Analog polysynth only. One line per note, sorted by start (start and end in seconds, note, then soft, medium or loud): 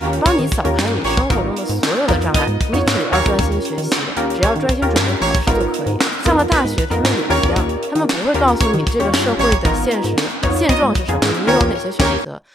0.00 0.50 C#4 medium
0.00 0.50 F4 medium
0.00 0.50 A#4 medium
0.06 0.53 G4 medium
0.64 1.15 C#4 medium
0.64 1.15 F4 medium
0.64 1.15 G4 medium
0.64 1.15 A#4 medium
1.30 1.90 B3 medium
1.30 1.90 D#4 medium
1.30 1.90 F4 medium
1.30 1.90 A#4 loud
2.08 2.58 B3 medium
2.08 2.58 D#4 medium
2.08 2.58 F4 medium
2.08 2.58 A#4 loud
2.73 3.12 B3 medium
2.73 3.12 D#4 medium
2.73 3.11 F4 medium
2.73 3.13 C#5 medium
3.12 3.96 C#4 loud
3.12 3.96 F4 medium
3.12 3.96 G4 medium
3.12 3.96 A#4 loud
4.17 4.67 C#4 medium
4.17 4.67 F4 medium
4.17 4.67 G4 medium
4.17 4.67 A#4 loud
4.82 5.32 C#4 medium
4.82 5.32 F4 medium
4.82 5.32 G4 medium
4.82 5.33 A#4 loud
5.47 6.07 B3 loud
5.47 6.07 D#4 medium
5.47 6.08 F4 medium
5.47 6.08 A#4 loud
6.25 6.76 B3 medium
6.25 6.76 D#4 medium
6.25 6.76 F4 medium
6.25 6.76 A#4 medium
6.90 7.30 B3 medium
6.90 7.30 D#4 medium
6.90 7.28 F4 medium
6.90 7.29 A#4 medium
7.29 8.13 C#4 loud
7.29 8.13 F4 medium
7.29 8.14 G4 medium
7.29 8.14 A#4 loud
8.34 8.84 C#4 medium
8.34 8.85 F4 medium
8.34 8.85 G4 medium
8.34 8.85 A#4 medium
8.99 9.50 C#4 medium
8.99 9.50 F4 medium
8.99 9.50 G4 medium
8.99 9.50 C#5 medium
9.65 10.25 B3 medium
9.65 10.25 D#4 medium
9.65 10.25 F4 medium
9.65 10.25 A#4 loud
10.43 10.93 B3 medium
10.43 10.93 D#4 medium
10.43 10.93 F4 medium
10.43 10.94 C#5 medium
11.08 11.47 B3 medium
11.08 11.48 D#4 medium
11.08 11.46 F4 medium
11.08 11.48 G#4 medium
11.47 11.73 C#4 loud
11.47 11.73 F4 medium
11.47 11.74 G4 medium
11.47 11.74 A#4 loud
11.99 12.17 C#4 loud
11.99 12.17 G4 loud
11.99 12.17 A#4 loud